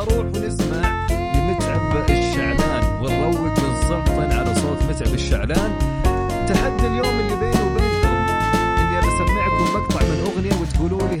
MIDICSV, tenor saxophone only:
0, 0, Header, 1, 2, 480
1, 0, Start_track
1, 0, Tempo, 495458
1, 91, Time_signature, 4, 2, 24, 8
1, 10813, End_track
2, 0, Start_track
2, 0, Title_t, "Tenor saxophone"
2, 0, Program_c, 0, 66
2, 812, Note_on_c, 0, 69, 98
2, 1036, Note_off_c, 0, 69, 0
2, 1062, Note_on_c, 0, 65, 93
2, 1546, Note_on_c, 0, 63, 92
2, 1561, Note_off_c, 0, 65, 0
2, 2018, Note_off_c, 0, 63, 0
2, 2024, Note_on_c, 0, 65, 101
2, 2261, Note_on_c, 0, 61, 90
2, 2275, Note_off_c, 0, 65, 0
2, 2500, Note_off_c, 0, 61, 0
2, 2511, Note_on_c, 0, 63, 93
2, 2952, Note_off_c, 0, 63, 0
2, 3003, Note_on_c, 0, 65, 93
2, 3215, Note_off_c, 0, 65, 0
2, 3246, Note_on_c, 0, 63, 95
2, 3965, Note_on_c, 0, 65, 92
2, 3980, Note_off_c, 0, 63, 0
2, 4454, Note_on_c, 0, 63, 78
2, 4468, Note_off_c, 0, 65, 0
2, 4918, Note_off_c, 0, 63, 0
2, 5398, Note_on_c, 0, 63, 79
2, 5837, Note_off_c, 0, 63, 0
2, 5871, Note_on_c, 0, 66, 88
2, 6108, Note_on_c, 0, 65, 91
2, 6122, Note_off_c, 0, 66, 0
2, 6343, Note_off_c, 0, 65, 0
2, 6348, Note_on_c, 0, 66, 88
2, 6569, Note_off_c, 0, 66, 0
2, 6580, Note_on_c, 0, 66, 90
2, 6804, Note_off_c, 0, 66, 0
2, 6815, Note_on_c, 0, 68, 92
2, 7075, Note_on_c, 0, 66, 87
2, 7089, Note_off_c, 0, 68, 0
2, 7308, Note_off_c, 0, 66, 0
2, 7318, Note_on_c, 0, 66, 92
2, 7561, Note_on_c, 0, 68, 99
2, 7575, Note_off_c, 0, 66, 0
2, 7792, Note_on_c, 0, 69, 108
2, 7806, Note_off_c, 0, 68, 0
2, 8762, Note_on_c, 0, 72, 112
2, 8777, Note_off_c, 0, 69, 0
2, 8990, Note_off_c, 0, 72, 0
2, 9002, Note_on_c, 0, 72, 108
2, 9670, Note_off_c, 0, 72, 0
2, 10813, End_track
0, 0, End_of_file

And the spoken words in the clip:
أروح ونسمع لمتعب الشعلان ونروق ونسلطن على صوت متعب الشعلان تحدي اليوم اللي بيني وبينكم إني بسمعكم مقطع من أغنية وتقولوا لي